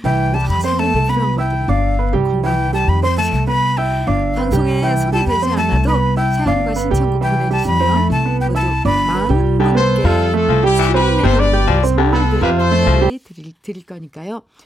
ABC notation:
X:1
M:4/4
L:1/8
Q:1/4=201
K:C
V:1 name="Flute"
g2 a b c' a2 b- | b g2 f3 z2 | g2 a b c' a2 b- | b g2 f3 z2 |
g2 a b c' a2 b- | b g2 f3 z2 | g2 a b3 a2 | g a2 b3 z2 |
z8 | z8 | z8 |]
V:2 name="Grand piano"
[E,Ee]2 [G,Gg]2 [Ccc'] [A,Aa]2 [B,Bb]- | [B,Bb] [Eee']2 [Ddd']2 [B,Bb] [G,Gg]2 | [E,Ee]2 [G,Gg]2 [Ccc'] [A,Aa]2 [B,Bb]- | [B,Bb] [Eee']2 [Ddd']2 [B,Bb] [G,Gg]2 |
[E,Ee]2 [G,Gg]2 [Ccc'] [A,Aa]2 [B,Bb]- | [B,Bb] [Eee']2 [Ddd']2 [B,Bb] [G,Gg]2 | [E,Ee]2 [G,Gg]2 [Ccc'] [A,Aa]2 [B,Bb]- | [B,Bb] [Eee']2 [Ddd']2 [B,Bb] [G,Gg]2 |
[G,Gg] [B,Bb]2 [Fff']2 [A,Aa]2 [G,Gg]- | [G,Gg] [Ccc']2 [Ggg'] [Ddd'] [Ggg']2 [Ccc'] | [G,Gg] [B,Bb]2 [Fff']2 [A,Aa]2 [G,Gg] |]
V:3 name="Trumpet section"
z8 | z8 | z8 | z8 |
z8 | z8 | z8 | z8 |
z [Ac]2 [FA]2 [FA]2 [EG]- | [EG] [GB]2 [Ac] [Bd]3 z | z [FA]2 [GB] [Ac]4 |]
V:4 name="Baritone saxophone" clef=bass
z8 | z8 | z8 | z8 |
z8 | z8 | z8 | z8 |
D,3 C,3 F,2 | E,3 C,3 F,2 | D,3 C,3 F,2 |]
V:5 name="Upright bass" clef=bass
C,,3 F,,3 C,,2- | C,,3 G,,,3 C,,2- | C,,3 F,,3 C,,2- | C,,3 G,,,3 C,,2- |
C,,3 F,,3 C,,2- | C,,3 G,,,3 C,,2- | C,,3 F,,3 C,,2- | C,,3 G,,,3 C,,2- |
C,,3 F,,3 C,,2- | C,,3 G,,,3 C,,2- | C,,3 F,,3 C,,2 |]